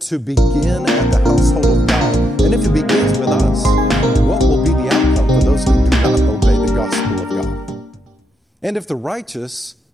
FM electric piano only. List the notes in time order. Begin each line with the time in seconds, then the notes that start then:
0.37 D4 F4 A#4
0.88 D4 F4 A#4
1.25 D4 F4 A#4
1.63 D4 F4 A#4
2.01 D4 F4 A#4
2.39 C4 D#4 G#4
2.89 C4 D#4 G#4
3.27 C4 D#4 G4
3.65 C4 D#4 G#4 C6
3.78 G#5
3.90 F5
4.03 C4 D#4 A#4
4.41 C4 D#4 G4
4.91 C4 D#4 G4
5.29 C4 D#4 G4
5.67 C4 D#4 G4
6.04 C4 D#4 G4
6.42 A#3 D4 G4
6.93 A#3 D4 G4
7.30 A#3 D4 G4
7.68 A#3 D4 G4
8.06 A#3 D4 G4